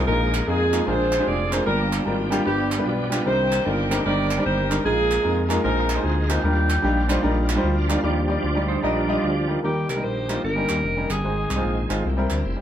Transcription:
0.07 A#1 A#2 F3 G#3 A#3 D4 D#4 F4 G#4 A#4
0.12 D#4
0.34 clap
0.47 F2 G#3 A#3 D#4 F4 G#4
0.72 G#3 A#3 D#4 F4 A#4, clap
0.86 A#1 A#2 F3 G#3 A#3 C4 D4 F4 G#4 A#4 C5
1.12 clap
1.19 G#3 C4 D4 F4 G4
1.27 F1 D5
1.52 G#3 C4 D4 F4 A#4 C5, clap
1.66 G1 G2 F3 G3 A#3 D4 F4 G4 A#4
1.93 clap
2.05 G#1 G3 A#3 D4 F4 A#4
2.30 G3 A#3 D4 F4 G4, clap
2.44 G1 G2 F3 G3 B3 D4 F4 G4 B4
2.72 clap
2.78 G3 B3 D4 F4 B4
2.86 B1 D4 F4 B4
3.10 G3 B3 D4 F4 G4, clap
3.24 C2 C3 D#3 G3 A#3 C4 D4 D#4 G4 A#4 C5 D5
3.52 clap
3.65 G1 G3 C4 D4 D#4 F4 A#4
3.90 G3 C4 D4 D#4 A#4, clap
4.05 G1 G3 C4 D4 D#4 G4 A#4 D5
4.31 clap
4.37 G3 C4 D4 D#4 G4
4.45 G1 D#4 G4 C5
4.69 G3 C4 D4 D#4 A#4, clap
4.84 A#1 A#2 F3 G#3 A#3 D#4 F4 G#4 A#4
5.11 clap
5.23 F2 G#3 A#3 D#4 F4 A#4
5.49 G#3 A#3 D#4 F4 A#4, clap
5.63 A#1 A#2 G#3 A#3 C4 D#4 F4 A#4
5.90 clap
5.95 G#3 C4 D#4 F4 C5
6.04 D2 G#4
6.28 G#3 A#3 C4 D4 D#4 F4 G4 A#4, clap
6.43 D#2 D#3 F3 G3 A#3 D4 D#4 F4 A#4
6.49 F4
6.70 clap
6.82 A#1 G3 D4 D#4 F4 G4
7.08 G3 D4 D#4 F4 C5, clap
7.23 A#1 G3 D4 D#4 F4 A#4
7.49 clap
7.55 G3 D4 D#4 F4 C5
7.64 D2
7.89 G3 D4 D#4 F4 A#4, clap
8.03 D#2 D#3 F3 G3 D4 D#4 F4 G4 D5
8.28 G3 D#4 F4 D5
8.43 D2
8.55 G3 D#4 F4 D5
8.68 D#4 C5
8.82 A#1 G3 D4 D#4 F4 A#4 D#5
9.08 G3 D#4 F4 D#5
9.23 D2
9.48 G3 D#4 F4 A#4
9.63 D#2 D#3 G3 A#3 D#4 G4 A#4
9.89 C2 A#4, clap
9.95 G3 A#3 D#4 A#4
10.04 A#1 C5
10.28 G3 A#3 D#4 F4, clap
10.44 G1 G2 D#3 A#3 C#4 F#4 A#4
10.50 G4
10.56 G3 C#4 D#4 A#4
10.69 D#2, clap
10.84 F1
10.96 G3 C#4 D#4 A#4
11.10 G1 G#4, clap
11.24 G#1 G#2 D#3 G#3 C4 D#4 G#4 C5
11.50 C2, clap
11.56 G#3 C4 D#4 F4
11.65 A#1
11.89 G#1 G#3 C4 D#4 F4, clap
12.04 C2 C3 E3 G3 A#3 C4 E4 F4
12.10 G4
12.17 G3 C4 E4 A#4
12.30 D2 D4 A#4 A#5, clap
12.45 F1 E4 C5 G5
12.56 G3 C4 E4

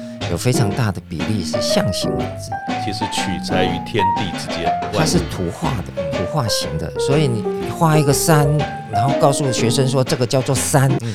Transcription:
Already playing: A#2 D#5
0.20 G#2, kick, snare, hi-hat pedal
0.54 D#3 G3 A3 F4, snare
0.70 F2, brush sweep, kick, snare
1.19 D#2, kick, snare, hi-hat pedal
1.53 D5, snare
1.69 C2 D#5, kick, snare
2.02 D3 G3 B3 F#4 D5
2.18 G1 E5, brush sweep, kick, snare
2.51 G5, muted upright bass stroke
2.67 A1 F#5, kick, snare, hi-hat pedal
3.00 A5, muted upright bass stroke, snare
3.17 B1 G5, kick, snare, hi-hat pedal
3.49 D3 A#3 C4 G#4 F#5, snare
3.66 A#1 G#5, brush sweep, kick, snare
3.99 A#5
4.15 D2 G5, snare, hi-hat pedal
4.33 snare
4.48 E5, muted upright bass stroke, snare
4.64 F2 F5, mid tom
4.82 mid tom
4.97 D3 A#3 C4 A4, muted upright bass stroke, snare
5.14 A#1, brush sweep, kick, snare, crash
5.46 muted upright bass stroke
5.63 C2, kick, snare, hi-hat pedal
5.96 C#5, snare
6.12 D2 D5, kick, snare, hi-hat pedal
6.45 C5, muted upright bass stroke
6.61 C#2 B4, brush sweep, kick, snare
6.96 A#4
7.10 B1 G#4, kick, snare, hi-hat pedal
7.45 G4
7.60 A#1 F4, kick, snare
7.94 G#4
8.09 C2 G4, brush sweep, kick, snare
8.29 A#4
8.42 D5, muted upright bass stroke, kick
8.59 D2 G5, kick, snare, hi-hat pedal
8.93 F5
9.07 D#2 A#3 C4 D4 D#4, kick, snare, hi-hat pedal
9.11 D#5
9.42 C5, snare
9.57 A#2 D3 A#3 C4 G#4, brush sweep, kick, snare
10.06 G#2, kick, snare, hi-hat pedal
10.40 snare
10.55 F2, kick, snare, hi-hat pedal
10.88 D#3 G3 D4 F4, snare

